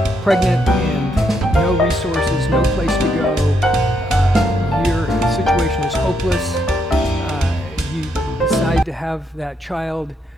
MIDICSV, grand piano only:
0, 0, Header, 1, 2, 480
1, 0, Start_track
1, 0, Key_signature, -1, "major"
1, 0, Tempo, 368098
1, 74, Time_signature, 4, 2, 24, 8
1, 11510, End_track
2, 0, Start_track
2, 0, Title_t, "Grand piano"
2, 0, Program_c, 0, 0
2, 0, Note_on_c, 0, 67, 64
2, 0, Note_on_c, 0, 73, 65
2, 0, Note_on_c, 0, 76, 92
2, 387, Note_off_c, 0, 73, 0
2, 397, Note_on_c, 0, 78, 96
2, 407, Note_off_c, 0, 76, 0
2, 407, Note_on_c, 0, 73, 62
2, 408, Note_on_c, 0, 71, 61
2, 825, Note_off_c, 0, 67, 0
2, 842, Note_off_c, 0, 78, 0
2, 861, Note_off_c, 0, 71, 0
2, 867, Note_off_c, 0, 73, 0
2, 868, Note_on_c, 0, 55, 75
2, 871, Note_on_c, 0, 59, 67
2, 872, Note_on_c, 0, 79, 95
2, 879, Note_on_c, 0, 61, 60
2, 880, Note_on_c, 0, 71, 67
2, 887, Note_on_c, 0, 73, 73
2, 888, Note_on_c, 0, 54, 75
2, 1480, Note_off_c, 0, 55, 0
2, 1482, Note_off_c, 0, 59, 0
2, 1486, Note_off_c, 0, 61, 0
2, 1490, Note_off_c, 0, 54, 0
2, 1526, Note_on_c, 0, 76, 82
2, 1534, Note_off_c, 0, 79, 0
2, 1785, Note_off_c, 0, 71, 0
2, 1788, Note_off_c, 0, 73, 0
2, 1848, Note_off_c, 0, 76, 0
2, 1864, Note_on_c, 0, 79, 88
2, 2015, Note_off_c, 0, 79, 0
2, 2023, Note_on_c, 0, 77, 95
2, 2029, Note_on_c, 0, 70, 70
2, 2034, Note_on_c, 0, 72, 74
2, 2091, Note_off_c, 0, 77, 0
2, 2325, Note_off_c, 0, 72, 0
2, 2343, Note_on_c, 0, 75, 93
2, 2344, Note_on_c, 0, 72, 52
2, 2355, Note_on_c, 0, 67, 54
2, 2809, Note_off_c, 0, 67, 0
2, 2812, Note_off_c, 0, 70, 0
2, 2814, Note_on_c, 0, 74, 99
2, 2822, Note_off_c, 0, 75, 0
2, 2828, Note_on_c, 0, 67, 60
2, 2832, Note_on_c, 0, 70, 66
2, 3236, Note_off_c, 0, 72, 0
2, 3276, Note_on_c, 0, 55, 56
2, 3278, Note_off_c, 0, 67, 0
2, 3281, Note_on_c, 0, 58, 54
2, 3287, Note_on_c, 0, 60, 48
2, 3287, Note_on_c, 0, 72, 104
2, 3289, Note_on_c, 0, 63, 70
2, 3297, Note_off_c, 0, 74, 0
2, 3298, Note_on_c, 0, 67, 77
2, 3720, Note_off_c, 0, 70, 0
2, 3753, Note_off_c, 0, 67, 0
2, 3754, Note_on_c, 0, 74, 94
2, 3772, Note_on_c, 0, 67, 63
2, 3774, Note_off_c, 0, 72, 0
2, 3879, Note_off_c, 0, 63, 0
2, 3884, Note_off_c, 0, 55, 0
2, 3887, Note_off_c, 0, 58, 0
2, 3889, Note_off_c, 0, 60, 0
2, 3910, Note_on_c, 0, 55, 63
2, 3919, Note_on_c, 0, 60, 62
2, 3921, Note_on_c, 0, 59, 64
2, 3928, Note_on_c, 0, 63, 69
2, 4198, Note_off_c, 0, 55, 0
2, 4203, Note_off_c, 0, 60, 0
2, 4204, Note_off_c, 0, 59, 0
2, 4207, Note_off_c, 0, 63, 0
2, 4215, Note_off_c, 0, 67, 0
2, 4225, Note_on_c, 0, 75, 69
2, 4234, Note_on_c, 0, 67, 62
2, 4246, Note_on_c, 0, 72, 52
2, 4248, Note_off_c, 0, 74, 0
2, 4675, Note_off_c, 0, 75, 0
2, 4719, Note_off_c, 0, 72, 0
2, 4730, Note_on_c, 0, 78, 109
2, 4738, Note_on_c, 0, 72, 73
2, 4741, Note_on_c, 0, 70, 69
2, 4831, Note_off_c, 0, 67, 0
2, 5319, Note_off_c, 0, 78, 0
2, 5358, Note_on_c, 0, 78, 91
2, 5633, Note_off_c, 0, 72, 0
2, 5634, Note_off_c, 0, 70, 0
2, 5676, Note_on_c, 0, 77, 101
2, 5679, Note_on_c, 0, 54, 59
2, 5679, Note_on_c, 0, 58, 53
2, 5682, Note_on_c, 0, 69, 60
2, 5682, Note_on_c, 0, 70, 66
2, 5683, Note_off_c, 0, 78, 0
2, 5684, Note_on_c, 0, 62, 49
2, 5694, Note_on_c, 0, 65, 55
2, 6121, Note_off_c, 0, 77, 0
2, 6151, Note_on_c, 0, 81, 92
2, 6166, Note_on_c, 0, 77, 63
2, 6171, Note_on_c, 0, 74, 54
2, 6285, Note_off_c, 0, 54, 0
2, 6285, Note_off_c, 0, 58, 0
2, 6288, Note_off_c, 0, 62, 0
2, 6293, Note_off_c, 0, 65, 0
2, 6585, Note_off_c, 0, 69, 0
2, 6585, Note_off_c, 0, 70, 0
2, 6623, Note_on_c, 0, 57, 66
2, 6633, Note_on_c, 0, 58, 65
2, 6636, Note_on_c, 0, 62, 64
2, 6637, Note_on_c, 0, 65, 76
2, 6791, Note_off_c, 0, 81, 0
2, 6798, Note_off_c, 0, 74, 0
2, 6799, Note_off_c, 0, 77, 0
2, 6810, Note_on_c, 0, 81, 93
2, 6818, Note_on_c, 0, 74, 72
2, 6819, Note_on_c, 0, 77, 68
2, 6880, Note_off_c, 0, 81, 0
2, 7112, Note_off_c, 0, 74, 0
2, 7124, Note_on_c, 0, 79, 121
2, 7132, Note_on_c, 0, 74, 81
2, 7133, Note_on_c, 0, 70, 79
2, 7237, Note_off_c, 0, 57, 0
2, 7242, Note_off_c, 0, 58, 0
2, 7243, Note_off_c, 0, 62, 0
2, 7244, Note_off_c, 0, 65, 0
2, 7562, Note_off_c, 0, 79, 0
2, 7581, Note_on_c, 0, 79, 80
2, 7646, Note_off_c, 0, 79, 0
2, 7714, Note_off_c, 0, 77, 0
2, 7720, Note_off_c, 0, 70, 0
2, 7720, Note_off_c, 0, 74, 0
2, 7739, Note_on_c, 0, 76, 88
2, 7750, Note_on_c, 0, 67, 64
2, 7756, Note_on_c, 0, 70, 61
2, 8193, Note_off_c, 0, 76, 0
2, 8233, Note_on_c, 0, 74, 79
2, 8526, Note_on_c, 0, 72, 78
2, 8561, Note_off_c, 0, 74, 0
2, 8660, Note_off_c, 0, 67, 0
2, 8663, Note_off_c, 0, 70, 0
2, 8706, Note_off_c, 0, 72, 0
2, 8707, Note_on_c, 0, 74, 83
2, 8722, Note_on_c, 0, 67, 60
2, 8726, Note_on_c, 0, 70, 57
2, 8987, Note_off_c, 0, 67, 0
2, 9004, Note_off_c, 0, 70, 0
2, 9006, Note_off_c, 0, 74, 0
2, 9006, Note_on_c, 0, 67, 73
2, 9006, Note_on_c, 0, 76, 99
2, 9009, Note_on_c, 0, 58, 63
2, 9015, Note_on_c, 0, 62, 65
2, 9024, Note_on_c, 0, 70, 65
2, 9026, Note_on_c, 0, 64, 69
2, 9465, Note_off_c, 0, 76, 0
2, 9625, Note_off_c, 0, 70, 0
2, 9629, Note_off_c, 0, 67, 0
2, 9631, Note_off_c, 0, 58, 0
2, 9634, Note_off_c, 0, 62, 0
2, 9639, Note_off_c, 0, 64, 0
2, 10640, Note_on_c, 0, 69, 72
2, 10946, Note_off_c, 0, 69, 0
2, 10957, Note_on_c, 0, 72, 95
2, 11085, Note_on_c, 0, 55, 69
2, 11092, Note_on_c, 0, 57, 57
2, 11094, Note_on_c, 0, 60, 60
2, 11103, Note_on_c, 0, 64, 73
2, 11113, Note_off_c, 0, 72, 0
2, 11122, Note_on_c, 0, 76, 72
2, 11426, Note_on_c, 0, 79, 101
2, 11427, Note_off_c, 0, 76, 0
2, 11510, Note_off_c, 0, 55, 0
2, 11510, Note_off_c, 0, 57, 0
2, 11510, Note_off_c, 0, 60, 0
2, 11510, Note_off_c, 0, 64, 0
2, 11510, Note_off_c, 0, 79, 0
2, 11510, End_track
0, 0, End_of_file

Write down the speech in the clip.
pregnant and no resources, no place to go, um, your situation is hopeless, uh, you decide to have that child,